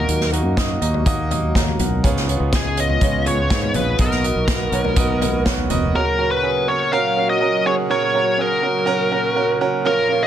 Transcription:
Already playing: A#2 D#3 F#3 A#3 D#4 F#4 A#4 D#5
0.08 D#2, closed hi-hat
0.21 snare
0.32 A#3 D#4 F#4 D#5, closed hi-hat
0.45 F#2
0.57 A#3 D#4 F#4 D#5, kick, snare, closed hi-hat
0.81 D#2 A#3 D#4 F#4 D#5, closed hi-hat
0.94 floor tom
1.06 A#3 D#4 F#4 D#5, kick, closed hi-hat
1.31 A#3 D#4 F#4 D#5, closed hi-hat, floor tom
1.55 C#5 A#5, kick, snare, closed hi-hat
1.68 floor tom
1.79 B1 A#4 F#5, closed hi-hat, floor tom
2.03 C#2 G#2 C#3 G#3 B3 F4 G#4 C#5, kick, closed hi-hat
2.17 snare
2.28 B3 F4 G#4 C#5, closed hi-hat
2.40 C#2
2.53 B3 F4 G#4 D#5, kick, snare, closed hi-hat
2.77 B3 F4 G#4 C#5 D#5, closed hi-hat
2.89 floor tom
3.01 C#2 B3 F4 G#4 C#5, kick, closed hi-hat
3.26 B3 F4 G#4 B4 C#5, closed hi-hat, floor tom
3.50 G#2 B3 F4 G#4 D#5, kick, snare, closed hi-hat
3.63 floor tom
3.74 A#1 B3 F4 G#4 B4 C#5, closed hi-hat, floor tom
3.98 B1 D#3 A#3 B3 F#4 A#4 D#5, kick, closed hi-hat
4.11 snare
4.24 B3 F#4 A#4 D#5, closed hi-hat
4.36 B1
4.48 B3 F#4 A#4 D#5, kick, snare, closed hi-hat
4.72 B1 B3 F#4 A#4 C#5, closed hi-hat
4.84 floor tom
4.96 B3 F#4 A#4 D#5, kick, closed hi-hat
5.21 B3 F#4 A#4 D#5, closed hi-hat, floor tom
5.45 B3 F#4 A#4 C#5, kick, snare, closed hi-hat
5.58 floor tom
5.70 F1 B3 F#4 A#4 D#5, closed hi-hat, floor tom
5.95 A#2 C#3 F#3 C#4 F#4 A#4
6.18 C#4 F#4 A#4
6.31 B4
6.43 C#4 F#4 G#4
6.68 C#4 F#4 A#4 C#5
6.92 C#4 F#4 A#4 F5
7.16 C#4 F#4 A#4
7.30 D#5
7.41 C#4 F#4 A#4
7.65 C#4 F#4 G#4 C#5
7.90 C#3 C#4 F#4 A#4 C#5
8.14 C#4 F#4 A#4
8.38 C#4 F#4 G#4 A#4
8.63 C#4 F#4 A#4
8.86 C#4 F#4 A#4
9.11 C#4 F#4 A#4
9.36 C#4 F#4 A#4
9.61 C#4 F#4 A#4
9.85 F2 F3 C#4 F4 A#4
10.09 C#4 F4 C#5
10.23 D#5

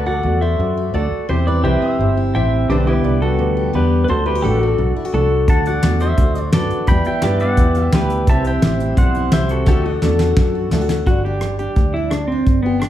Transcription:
Already playing: D2 D3 F#4 A4 B4 D5
0.06 F#4 D5 F#5
0.15 A4
0.23 E2 A3 F#4 A4 D5
0.41 F#4 C5 E5
0.59 F#2 A2 F#4 A4 D5
0.77 F#4
0.94 D2 A3 F#4 A4 D5
1.11 muted fingered electric bass stroke
1.29 E2 C3 C4 E4 G4 C5
1.47 E4 B4 D5
1.63 C2 E3 E4 G4 B4 C5 D5 E5
1.82 C4
1.91 E5
1.99 G1 G2 E4 G4 C5
2.17 E4
2.34 A1 E3 C4 E4 G4 C5 E5 G5
2.68 B1 B2 D3 G3 B3 D4 G4 B4 C5 E5
2.87 B3 E4 G4
2.92 B4
2.97 D5
3.03 C2 D3 D4 G4 B4
3.22 B3 F#4 A4
3.39 D2 B2 D4 G4 B4
3.57 G4
3.73 E2 D3 B3 D4 G4 B4
4.04 D3 B4
4.09 D2 D4 F#4 A4 C5
4.26 E4 G4 B4
4.35 F#4
4.42 A1 A3 D4 F#4 G4 A4 B4 D5
4.62 F#4
4.69 A4
4.78 B1 A2 D4 F#4 A4
4.96 E4
5.05 F#4
5.13 C2 A3 D4 F#4 A4
5.48 D2 D3 D4 F#4 F#5 A5, kick, closed hi-hat
5.65 F#4 D5 F#5, closed hi-hat
5.83 E2 A3 D4 F#4 A4, snare, closed hi-hat
6.00 F#4 C5 E5, closed hi-hat
6.17 D2 A2 D4 F#4 A4, kick, closed hi-hat
6.35 F#4, closed hi-hat
6.52 F#2 A3 D4 F#4 A4 B4 D5, snare, closed hi-hat
6.70 muted fingered electric bass stroke, closed hi-hat
6.87 E2 E3 G3 E4 G4 B4 G5 B5, kick, closed hi-hat
6.91 B3 G4
7.05 G4 E5 G5, muted fingered electric bass stroke, closed hi-hat
7.22 G2 E3 E4 G4 B4 D5, snare, closed hi-hat
7.40 B3 D5 F#5, closed hi-hat
7.50 E5
7.57 E2 B2 E4 G4 B4, kick, closed hi-hat
7.75 G4, closed hi-hat
7.84 E5
7.92 D2 E3 B3 E4 G4 B4, snare, closed hi-hat
8.10 closed hi-hat
8.27 C2 C3 C4 E4 G4 B4 C5 E5 A5, kick, closed hi-hat
8.44 E4 E5 G5, closed hi-hat
8.49 C5
8.62 A1 E3 E4 G4 C5, snare, closed hi-hat
8.80 C4, closed hi-hat
8.97 B1 G2 E4 G4 C5 D5 F#5, kick, closed hi-hat
9.15 E4, closed hi-hat
9.32 C2 E3 C4 E4 G4 C5 E5, snare, closed hi-hat
9.49 F#4 A4, closed hi-hat
9.66 D2 D3 D4 F#4 G4 A4 E5, kick, snare
9.85 F#4
9.94 D5
10.02 E2 A3 D4 F#4 A4, snare
10.19 F#4, snare
10.37 F#2 A2 D4 F#4 A4, kick, snare
10.55 F#4
10.71 D2 A3 D4 E4 F#4 A4, snare
10.81 F#4
10.89 snare
11.06 G1 G2 D3 G3 D4 F#4, kick, closed hi-hat
11.25 D4 G4
11.41 D3, cross-stick, closed hi-hat
11.59 D4 G4, closed hi-hat
11.76 D2 G2, kick, closed hi-hat
11.94 D4 E4
12.11 D3 D4, cross-stick, closed hi-hat
12.28 C4
12.32 D4
12.46 G1 G2, kick, closed hi-hat
12.63 B3 G4
12.80 D3 D4, cross-stick, closed hi-hat

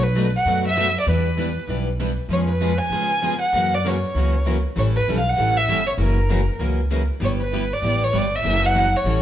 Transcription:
Already playing: B1
0.03 B4
0.14 B2 F#3 A3 D4 F#4 B4
0.36 F#5
0.45 F#2 B2 F#3 A3 D4 F#4 B4
0.68 E5
0.76 B2 F#3 A3 D4 F#4 B4
1.00 D5
1.06 E2 E3 G3 B3 D4 E4 G4 B4
1.10 B4
1.37 E3 G3 B3 D4 E4 G4 B4
1.67 B1 E3 G3 B3 D4 E4 G4 B4
1.99 E3 G3 B3 D4 E4 G4 B4
2.29 F2 F3 G#3 B3 C#4 F4 G#4 B4 C#5
2.49 B4
2.60 F3 G#3 B3 C#4 F4 G#4 B4
2.79 G#5
2.90 C#3 F3 G#3 B3 C#4 F4 G#4 B4
3.22 F3 G#3 B3 C#4 F4 G#4 B4
3.41 F#5
3.52 F#2 C#3 E3 F#3 A#3 C#4 E4 F#4 A#4
3.74 D5
3.84 C#3 E3 F#3 A#3 C#4 E4 F#4 A#4 C#5
4.14 C#2 C#3 E3 F#3 A#3 C#4 E4 F#4 A#4
4.45 C#3 E3 F#3 A#3 C#4 E4 F#4 A#4
4.76 A1 E3 G3 C#4 E4 A4 C#5
4.96 B4
5.08 B1 E3 G3 C#4 E4 A4
5.18 F5
5.29 F#5
5.38 A1 E3 G3 C#4 E4 A4
5.58 E5
5.67 G1 E3 G3 C#4 E4 A4
5.87 C#5
5.98 F#1 C#3 E3 F#3 A#3 C#4 E4 F#4 A#4
6.02 A#4
6.29 C#3 E3 F#3 A#3 C#4 E4 F#4 A#4
6.59 C#2 C#3 E3 F#3 A#3 C#4 E4 F#4 A#4
6.91 C#3 E3 F#3 A#3 C#4 E4 F#4 A#4
7.20 G1 G3 B3 E4 G4
7.24 C#5
7.41 B4
7.51 G3 B3 E4 G4
7.73 D5
7.82 A1 G3 B3 E4 G4
8.04 C#5
8.13 G1 G3 B3 E4 G4
8.18 D5
8.36 E5
8.43 F#1 C#3 E3 F#3 A#3 C#4 E4 F#4 A#4
8.66 F#5
8.74 C#3 E3 F#3 A#3 C#4 E4 F#4 A#4
8.96 C#5
9.04 A1 E3 G3 C#4 E4 A4

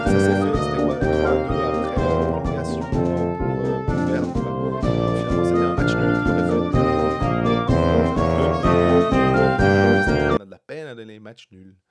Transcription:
Already playing: A#3 D4
0.05 G2 G5 G6, concert bass drum, snare
0.18 snare
0.29 A#3 D4 G4, snare
0.41 D#5 D#6
0.53 D2 D#5 D#6, concert bass drum, snare
0.77 A#3 D4 G4, snare
0.89 D5 D6, snare
1.00 D#2 A#3 C4 G5 G6, concert bass drum, snare, crash
1.13 snare
1.24 A#3 C4 G4 F5 F6, snare
1.48 D#2 D#5 D#6, concert bass drum
1.73 A#3 C4 G4, snare
1.84 D5 D6
1.96 E2 C5 C6, concert bass drum, snare
2.09 snare
2.20 A#3 C4 G4, snare
2.33 A#4 A#5
2.44 E2 D5 D6, concert bass drum, snare
2.57 C5 C6
2.68 A#3 C4 G4, snare
2.80 A#4 A#5, snare
2.92 F2 A3 C4 A4 A5, concert bass drum, snare, crash
3.04 snare
3.16 A3 C4 A4, snare
3.39 C2 F4, concert bass drum
3.62 A3 C4 D#4 A4, snare
3.87 F2 D4, concert bass drum, snare
4.12 A3 C4 A4
4.24 C4
4.34 C2 A#3 C5 C6, concert bass drum, snare
4.59 A3 C4 A4
4.70 A3 C5 C6
4.82 A#1 D5 D6, concert bass drum, snare, crash
5.06 F3 A#3 A#4, snare
5.18 snare
5.29 F2 F4, concert bass drum, snare
5.53 F3 A#3 A#4 D#5 D#6, snare
5.77 A#1 D4 F5 F6, concert bass drum, snare
6.00 F3 A#3 A#4
6.14 snare
6.25 F2, concert bass drum, snare
6.37 snare
6.49 F3 A#3 A#4 D5 D6, snare
6.72 D#2 C4 D#5 D#6, concert bass drum, snare, crash
6.97 G3 A#3 A#4, snare
7.10 snare
7.20 A#1 A#3, concert bass drum, snare
7.44 G3 A#3 A#4 D5 D6, snare
7.67 E2 C4 C5 C6, concert bass drum, snare
7.92 G3 A#3 A#4
8.05 snare
8.15 E2 A#3 C#5 C#6, concert bass drum, snare
8.28 snare
8.40 G3 A#3 A#4, snare
8.51 C#5 C#6
8.63 F2 A3 D#5 D#6, concert bass drum, snare, crash
8.88 F3 C4 A4, snare
9.00 snare
9.11 C2 C4, concert bass drum, snare
9.34 F3 C4 A4 F5 F6, snare
9.58 G2 A#3 G5 G6, concert bass drum, snare
9.83 F3 A#3 A#4
9.95 snare
10.06 D2 A#3, concert bass drum, snare
10.18 snare
10.30 F3 A#3 A#4 D5 D6, snare

